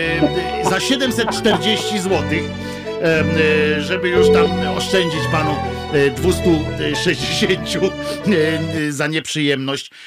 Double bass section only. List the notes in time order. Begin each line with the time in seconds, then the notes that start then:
0.01 D2
1.05 A1
2.09 F#1
3.11 F#1
4.12 F#1
5.14 E1
6.16 E1
7.19 D2
8.23 G1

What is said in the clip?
za 740 zł, yy, żeby już tam oszczędzić panu yy, 260 yy, za nieprzyjemność.